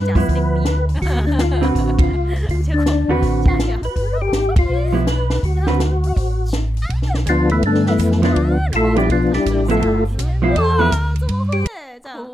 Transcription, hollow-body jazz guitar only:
0.15 F3 B3 E4
1.61 D3 C4 F#4 B4
3.09 D3 C4 F#4 B4
4.92 F3 B3 E4
5.67 D3 C4 F#4 B4
8.22 F3 B3 E4
8.96 F3 B3 E4
9.68 F3 B3 E4
10.42 F3 B3 E4
10.79 F3 B3 E4

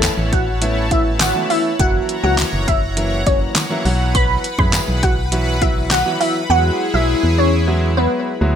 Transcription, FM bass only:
0.18 A1
1.79 F#1
2.24 C#2
2.53 F#1
3.85 B1
4.59 F#2
4.88 B1
6.50 E2
6.94 B1
7.23 E2
8.41 D2

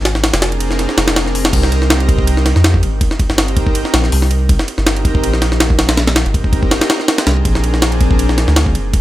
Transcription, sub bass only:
Already playing: G#1
0.33 F1
0.97 F1
1.53 C2
2.55 F2
2.82 G1
3.30 G1
3.93 A#1
4.12 C2
4.78 G1
5.23 A#1
6.26 G1
7.26 C2
7.45 A#1
8.48 D2
8.75 F1

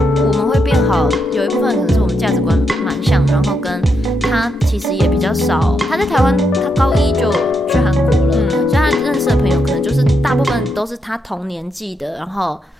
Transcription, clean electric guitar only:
0.17 D4
0.35 muted clean electric guitar stroke
0.74 D4
0.95 B3
1.13 muted clean electric guitar stroke
1.53 B3
1.74 D4
1.92 A3
2.32 B3
2.70 muted clean electric guitar stroke
3.09 B3
3.29 D4
3.48 D4
3.86 muted clean electric guitar stroke
4.05 B3
4.24 B3
4.64 muted clean electric guitar stroke
4.85 D4
5.02 D4
5.41 B3
5.81 muted clean electric guitar stroke
6.19 B3
6.39 D4
6.58 muted clean electric guitar stroke
6.97 D4
7.18 B3
7.36 muted clean electric guitar stroke
7.74 B3
7.96 C#4
8.13 B3
8.53 B3
8.92 muted clean electric guitar stroke
9.30 B3
9.50 C#4
9.68 C#4
10.07 muted clean electric guitar stroke
10.30 B3
10.48 B3

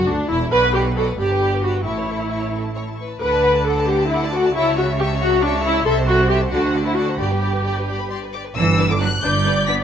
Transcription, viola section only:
0.08 D4
0.29 E4
0.52 B4
0.74 G4
0.97 A4
1.20 G4
1.63 F#4
1.84 E4
3.20 B4
3.64 A4
3.87 G4
4.08 E4
4.32 F#4
4.55 E4
4.78 F#4
4.99 G4
5.21 F#4
5.42 D4
5.64 E4
5.85 A4
6.07 F#4
6.29 G4
6.51 F#4
6.86 E4
6.96 F#4
7.19 G4
9.22 D5

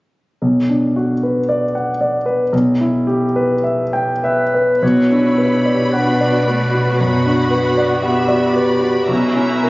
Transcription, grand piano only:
0.42 B1
0.69 D4
0.96 F#4
1.23 B4
1.49 D5
1.75 F#5
2.01 D5
2.26 B4
2.53 B1
2.81 E4
3.07 G4
3.36 B4
3.64 E5
3.93 G5
4.24 E5
4.54 B4
4.82 B1
5.11 D4
5.38 B4
5.65 D5
5.94 F#5
6.21 D5
6.48 B4
6.74 F#4
7.00 F#2
7.26 D4
7.51 B4
7.77 D5
8.03 F#5
8.28 D5
8.56 B4
8.81 F#4
9.08 B1
9.36 C#4
9.63 A#4

